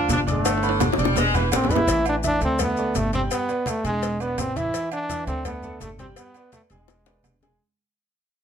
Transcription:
Already playing: F4 F5 F6
0.09 G1 F3, cowbell, high conga, low timbale, low agogo, maracas
0.13 D4
0.27 D4 D5 D6, cowbell, high conga, maracas
0.31 D3 A3
0.45 cowbell, high timbale, low agogo, maracas
0.57 high timbale
0.62 D3 B3 B4 B5, high conga, low agogo, maracas
0.69 high timbale
0.80 cowbell, high bongo, high conga, low timbale, low agogo, maracas
0.92 high bongo, high timbale
0.98 E1 G3 D4 D5 D6, cowbell, high conga, maracas
1.04 high bongo, low timbale
1.16 G#3, cowbell, high conga, low timbale, low agogo, maracas
1.34 E3 B3 B4 B5, low conga, low agogo, maracas
1.40 low timbale
1.52 A1 D3 C4, cowbell, low bongo, low timbale, low agogo, maracas
1.64 low bongo, low timbale
1.69 B3 B4 B5, cowbell, low conga, maracas
1.74 E4, low bongo, low timbale
1.87 A1 E3 E4 E5, cowbell, high conga, low agogo, maracas
2.05 D4, high conga, low agogo, maracas
2.23 E3 D4 E4 E5, cowbell, high conga, low timbale, maracas
2.41 D2 A3 C4 A4 D5, high conga, low agogo, maracas
2.59 A3 B3 A4 D5, cowbell, high conga, low conga, low agogo, maracas
2.77 A3 A4 D5, maracas
2.95 G1 A3, cowbell, high conga, low timbale, low agogo, maracas
3.13 G3 C4 G4 G5, cowbell, high conga, maracas
3.31 B3, cowbell, high conga, low agogo, maracas
3.49 B3 B4 D5, high conga, low agogo, maracas
3.66 A3, cowbell, high conga, low timbale, low agogo, maracas
3.84 E1 G#3 G#4 G#5, cowbell, high conga, maracas
4.02 cowbell, high conga, low agogo, maracas
4.20 B3 B4 D5, high conga, low agogo, maracas
4.38 A1 C4, cowbell, high conga, low timbale, low agogo, maracas
4.56 E3 E4 E5, cowbell, high conga, maracas
4.73 E3 E4 E5, cowbell, high conga, low agogo, maracas
4.91 D4, high conga, low agogo, maracas
5.09 E3 E4 E5, cowbell, high conga, low timbale, maracas
5.27 D2 A3 C4 A4 D5, high conga, low agogo, maracas
5.45 A3 B3 A4 D5, cowbell, high conga, low conga, low agogo, maracas
5.63 A3 A4 D5, high conga, low conga, maracas
5.80 G1 A3, cowbell, high conga, low timbale, low agogo, maracas
5.99 G3 C4 G4 G5, cowbell, high conga, maracas
6.16 B3, cowbell, high conga, low agogo, maracas
6.34 B3 B4 D5, high conga, low agogo, maracas
6.52 A3, cowbell, high conga, low timbale, low agogo, maracas
6.70 E1 G#3 G#4 G#5, cowbell, high conga, maracas
6.88 cowbell, high bongo, high conga, low agogo, maracas
7.05 B3 B4 D5, low bongo, high conga, low agogo, maracas
7.23 E1, cowbell, high conga, low timbale, low agogo, maracas
7.41 G#3 G#4 G#5, cowbell, low bongo, high conga, maracas

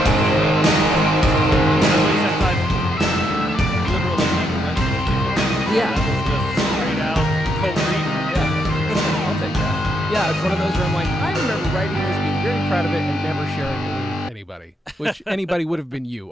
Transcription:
Already playing: C4
0.04 G#1 G#2 D#3 G#3, kick, crash
0.35 G#1
0.62 D#2 G#2 D#3 G#3 D#4, snare, crash
0.91 G#1 G#2 D#3 G#3 C4
1.22 C2 G#2 D#3 G#3, kick, crash
1.52 D#2, kick
1.80 G#1 G#2 D#3 G#3, snare, crash
2.10 G#2 D#3 G#3
2.27 snare
2.40 F1 F2 C3 F3 C5, kick, open hi-hat
2.70 F1, kick
2.97 F1 F2 C3 F3 E5, snare, open hi-hat
3.28 D2 F2 C3 F3 A3
3.55 F1 F2 C3 D5, kick, open hi-hat
3.60 F3
3.85 F1 A3 C5, kick
4.17 F1 F2 C3 F3 C4, snare, open hi-hat
4.48 F1 F2 C3 F3
4.76 C2 C3 G3 C4 C5, kick, open hi-hat
5.07 C2, kick
5.36 C2 C3 G3 C4 D#5, snare, open hi-hat
5.52 snare
5.66 A2 C3 G3 C4 B4
5.96 C2 C3 G3 C4 C5, kick, open hi-hat
6.25 C2 G3, kick
6.57 C2 C3 G3 C4, snare, open hi-hat
6.73 snare
6.86 D2 C3 G3 C4
7.15 D#2 D#3 A#3 D#4 A#4, kick, open hi-hat
7.46 D#2, kick
7.76 D#2 D#3 A#3 D#4 D#5, snare, open hi-hat
8.05 C3 D#3 G3 A#3 D#4
8.35 D#2 D#3 A#3 D#4 D5, kick, open hi-hat
8.64 D#2 G3, kick
8.69 C5
8.95 D#2 D#3 A#3 D#4, snare, open hi-hat
9.24 G1 D#3 A#3 D#4
9.55 G#1 G#2 D#3 G#3 C5, kick, open hi-hat
9.85 G#1, kick
10.14 G#1 G#2 D#3 G#3, cross-stick, open hi-hat
10.20 D#5
10.44 F2 G#2 D#3 G#3
10.50 G#4
10.74 G#1 G#2 D#3 G#3, kick, open hi-hat
11.05 G#1 G#3 G4, kick
11.32 G#1 G#2 D#3 G#3 C4, cross-stick, open hi-hat
11.64 D#2 G#2 D#3 G#3, kick
11.93 G1 G2 D3 G4
11.97 G3 B3 D4

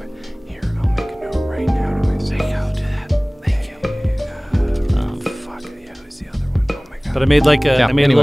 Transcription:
Already playing: A3 A#3 C4 D#4 G4 C5
0.24 closed hi-hat
0.49 muted upright bass stroke
0.62 A1, closed hi-hat, tambourine
0.84 G5, kick
0.97 A4 F5, cross-stick, closed hi-hat
1.21 G4 D#5
1.32 D2 D#4 C5, closed hi-hat, tambourine
1.57 C4 A4
1.67 G1 D3 A#3 G5, kick, closed hi-hat
1.71 F4 A4
2.03 kick, closed hi-hat, tambourine
2.39 D#5, cross-stick, closed hi-hat
2.74 closed hi-hat, tambourine
3.09 D5, kick, closed hi-hat
3.47 kick, closed hi-hat, tambourine
3.83 A1 C5, cross-stick, closed hi-hat
4.04 kick
4.18 F1 D5, closed hi-hat, tambourine
4.52 E1 B3 D4, kick, closed hi-hat
4.57 F4 G#4
4.89 E1, kick, closed hi-hat, tambourine
5.26 cross-stick, closed hi-hat
5.60 closed hi-hat, tambourine
5.65 cross-stick
5.95 closed hi-hat
6.21 muted upright bass stroke
6.33 F1, closed hi-hat, tambourine
6.55 kick
6.69 cross-stick, closed hi-hat
7.03 E1, closed hi-hat, tambourine
7.27 kick
7.38 A1 C4 D#4 G5, closed hi-hat
7.42 G4 A4
7.75 closed hi-hat, tambourine

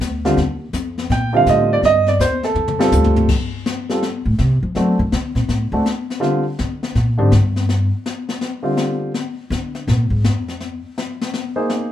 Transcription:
0.00 D2, kick, snare, hi-hat pedal
0.25 D3 G3 C4 F4, snare
0.37 D#2, brush sweep, kick, snare
0.73 F2, kick, snare, hi-hat pedal
0.98 snare
1.10 A#2 G5, brush sweep, kick, snare
1.33 D3 G3 C4 F4 F5
1.46 A2 D#5, kick, snare, hi-hat pedal
1.73 D5
1.82 G2 D5 D#5, brush sweep, kick, snare
2.07 D5, snare
2.19 D#2 C5, kick, snare, hi-hat pedal
2.43 A4, snare
2.55 F2, mid tom
2.68 mid tom
2.79 G3 C4 F4 A4, snare
2.92 D2, floor tom, hi-hat pedal
3.04 floor tom
3.16 floor tom
3.29 brush sweep, kick, snare, crash
3.66 snare
3.89 G3 C4 F4 A4, snare
4.02 brush sweep, snare
4.25 A2
4.39 C3, snare
4.63 F3
4.75 F#3 A3 C4 D4 F#4, brush sweep, snare
4.99 D#3
5.12 D3, snare
5.35 A#2, snare
5.48 A2, brush sweep, snare
5.72 D2 A3 C4 D4 F#4
5.86 snare
6.10 snare
6.20 D3 G3 C4 F4, brush sweep, snare
6.59 D3, snare
6.83 snare
6.95 A#2, brush sweep, snare
7.17 G#2 D3 G3 C4 D4
7.32 G2, snare
7.56 snare
7.69 brush sweep, snare
8.06 snare
8.29 snare
8.41 brush sweep, snare
8.63 D3 G3 C4 F4
8.77 snare
9.14 brush sweep, snare
9.50 D3, snare
9.75 snare
9.87 A#2, brush sweep, snare
10.10 G#2
10.24 F2, snare
10.48 snare
10.60 brush sweep, snare
10.98 snare
11.21 snare
11.34 brush sweep, snare
11.56 A#3 D#4 G#4 C5
11.70 snare

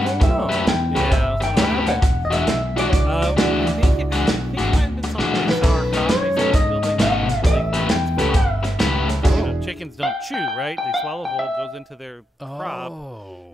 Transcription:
Already playing: G2 F#5
0.06 muted overdriven electric guitar stroke, snare, closed hi-hat
0.20 F#2 A3 B3 C#4 G4 E5, muted overdriven electric guitar stroke, kick, snare, closed hi-hat
0.49 A3 C#4 G4 B4, snare, closed hi-hat
0.65 E2 G5, muted overdriven electric guitar stroke, snare, closed hi-hat
0.95 C#2 A3 B3 C#4 G4 B4, snare, closed hi-hat
1.11 G1 E5, muted overdriven electric guitar stroke, kick, snare, closed hi-hat
1.41 G5, muted overdriven electric guitar stroke, snare, closed hi-hat
1.56 D2 A3 C#4 G4 B4, snare, closed hi-hat
1.86 F#5, muted overdriven electric guitar stroke, snare, closed hi-hat
2.02 E1, muted overdriven electric guitar stroke, kick, snare, closed hi-hat
2.25 D#5
2.31 E3 G#3 D4 F#4 E5, snare, closed hi-hat
2.47 B1, muted overdriven electric guitar stroke, snare, closed hi-hat
2.76 E3 G#3 D4 E4 F#4 D5, snare, closed hi-hat
2.90 C#2 C#5 D5, muted overdriven electric guitar stroke, kick, snare, closed hi-hat
3.22 muted overdriven electric guitar stroke, snare, closed hi-hat
3.36 D2 E3 G#3 D4 E4 F#4, snare, closed hi-hat
3.66 muted overdriven electric guitar stroke, snare, closed hi-hat
3.81 C#2 G#3 D4 E4 F#4, muted overdriven electric guitar stroke, kick, snare, closed hi-hat
4.12 E3 G#3 D4 F#4, snare, closed hi-hat
4.27 B1, muted overdriven electric guitar stroke, snare, closed hi-hat
4.57 G#1 E3 G#3 D4 F#4, snare, closed hi-hat
4.73 D2, muted overdriven electric guitar stroke, kick, snare, closed hi-hat
5.03 muted overdriven electric guitar stroke, snare, closed hi-hat
5.18 A#1 E3 G#3 D4 F#4, snare
5.34 snare
5.48 B4, muted overdriven electric guitar stroke, snare
5.62 B1 B3 C#4 D#4 A4, muted overdriven electric guitar stroke, kick, snare, closed hi-hat, splash
5.93 B2 A3 C#4 D#4, snare, closed hi-hat
6.08 F#2 C#5, muted overdriven electric guitar stroke, snare, closed hi-hat
6.37 B2 A3 B3 C#4 D#4 A4, snare, closed hi-hat
6.53 G#2 D#5, muted overdriven electric guitar stroke, kick, snare, closed hi-hat
6.83 muted overdriven electric guitar stroke, snare, closed hi-hat
6.98 G#1 B2 A3 C#4 D#4 F#5, snare, closed hi-hat
7.27 muted overdriven electric guitar stroke, snare, closed hi-hat
7.42 A1 B3 C#4 G4 A4, muted overdriven electric guitar stroke, kick, snare, closed hi-hat
7.47 E5
7.73 A3 C#4 G4 B4, snare, closed hi-hat
7.89 E2 G5, muted overdriven electric guitar stroke, snare, closed hi-hat
8.17 C#2 A3 B3 C#4 G4 A4 B4, snare, closed hi-hat
8.34 G1 E5, muted overdriven electric guitar stroke, kick, snare, closed hi-hat
8.63 muted overdriven electric guitar stroke, snare, closed hi-hat
8.79 C#2 A3 C#4 G4 B4, snare, closed hi-hat
9.09 muted overdriven electric guitar stroke, snare, closed hi-hat
9.23 E1 D4 E4 F#4 G#4, muted overdriven electric guitar stroke, kick, snare, closed hi-hat, crash
10.03 G5
10.34 G5
10.48 G5
10.78 G5
10.94 G5
11.25 G5
11.39 E5

